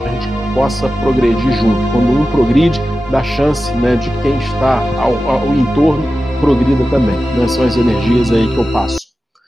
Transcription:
0.04 sub bass G#1, double bass section G#1, cello section G#2, violin section F4, ambient pad G#4 C5 F5
3.04 sub bass G#1, double bass section G#1, cello section G#2, violin section F4, ambient pad G#4 C5 F5
6.03 sub bass C2, double bass section C2, cello section C3, ambient pad E4 G4, violin section E4 E6
7.05 violin section F6

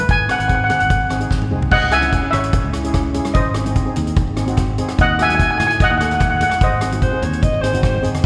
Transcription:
Already playing: steel pan D#4 B4
0.09 fingered electric bass G#1, steel pan G#5, kick, closed hi-hat
0.28 steel pan C4 D#4 G#4 F#5, cross-stick, closed hi-hat
0.39 fingered electric bass G#1, steel pan F#5, closed hi-hat
0.48 steel pan C4 D#4 G#4 F#5, kick, closed hi-hat
0.55 steel pan F#5
0.64 steel pan F#5
0.68 steel pan C4 D#4 G#4 F#5, cross-stick, closed hi-hat, high conga, low conga
0.79 fingered electric bass G#1, steel pan F#5, closed hi-hat, low conga
0.90 kick, closed hi-hat
1.09 fingered electric bass G#1, steel pan C4 D#4 G#4, cross-stick, closed hi-hat
1.19 steel pan C4 D#4 G#4, closed hi-hat
1.30 fingered electric bass G#1, kick, snare
1.42 high conga
1.51 fingered electric bass C2, steel pan C4 D#4 G#4, mid tom
1.61 floor tom, high conga
1.71 fingered electric bass C#2, steel pan D#5 F#5, kick, crash
1.91 steel pan C#4 E4 G#4 E5 G#5, cross-stick, closed hi-hat
2.00 steel pan C#4 E4 G#4, closed hi-hat, high conga
2.12 kick, closed hi-hat
2.22 steel pan C#4 E4 G#4
2.31 fingered electric bass G#1, steel pan C#5 E5, cross-stick, closed hi-hat, low conga
2.44 closed hi-hat
2.53 kick, closed hi-hat
2.64 fingered electric bass C#2
2.73 steel pan C#4 E4 G#4, cross-stick, closed hi-hat
2.84 steel pan C#4 E4 G#4, closed hi-hat
2.94 kick, cross-stick, closed hi-hat, high conga
3.13 steel pan C#4 E4 G#4, closed hi-hat, low conga
3.25 cross-stick, closed hi-hat, high conga
3.34 fingered electric bass G#1, steel pan C5 D#5, kick, closed hi-hat
3.54 steel pan C4 D#4 G#4, cross-stick, closed hi-hat
3.65 steel pan C4 D#4 G#4, closed hi-hat, high conga
3.75 kick, closed hi-hat
3.85 steel pan C4 D#4 G#4
3.96 fingered electric bass D#2, closed hi-hat, low conga
4.07 closed hi-hat
4.16 kick, closed hi-hat
4.28 fingered electric bass G#1
4.36 steel pan C4 D#4 G#4, cross-stick, closed hi-hat
4.46 steel pan C4 D#4 F#4, closed hi-hat
4.57 kick, cross-stick, closed hi-hat, high conga
4.78 steel pan C4 D#4 G#4, closed hi-hat, low conga
4.89 cross-stick, closed hi-hat
4.98 fingered electric bass D#2, steel pan D#5 F#5, kick, closed hi-hat
5.19 steel pan A3 D#4 F#4 E5 G#5, cross-stick, closed hi-hat
5.29 steel pan A3 D#4 F#4 G#5, closed hi-hat, high conga
5.35 steel pan G#5
5.39 steel pan G#5, kick, closed hi-hat
5.51 steel pan A3 D#4 F#4 G#5
5.58 fingered electric bass A2, steel pan G#5, cross-stick, closed hi-hat, low conga
5.67 steel pan G#5, closed hi-hat
5.80 steel pan D#5 F#5, kick, closed hi-hat
5.90 fingered electric bass D#2, steel pan F#5
5.98 steel pan A3 F#5, cross-stick, closed hi-hat
6.03 steel pan D#4 A4 F#5
6.11 steel pan A3 D#4 A4 F#5, closed hi-hat
6.20 steel pan F#5, kick, cross-stick, closed hi-hat, high conga
6.30 steel pan F#5
6.36 steel pan F#5
6.41 steel pan A3 D#4 G#4 F#5, closed hi-hat, low conga
6.50 steel pan F#5, cross-stick, closed hi-hat, high conga
6.61 fingered electric bass G#1, steel pan C5 D#5, kick, closed hi-hat
6.81 steel pan C4 D#4 G#4, cross-stick, closed hi-hat, high conga
6.92 steel pan C4 D#4 F#4, closed hi-hat, high conga
7.01 alto saxophone C5, kick, closed hi-hat
7.12 steel pan C4 D#4 G#4
7.22 fingered electric bass D#2, alto saxophone C#5, closed hi-hat, low conga
7.33 closed hi-hat
7.43 alto saxophone D#5, kick, closed hi-hat
7.54 fingered electric bass G#1
7.61 steel pan C4 D#4 G#4, alto saxophone C5, cross-stick, closed hi-hat
7.73 steel pan C4 D#4 F#4, closed hi-hat, low conga
7.83 alto saxophone C5, kick, cross-stick, closed hi-hat, high conga
7.95 high conga
8.02 steel pan C4 D#4 G#4, closed hi-hat, low conga
8.15 cross-stick, closed hi-hat, low conga

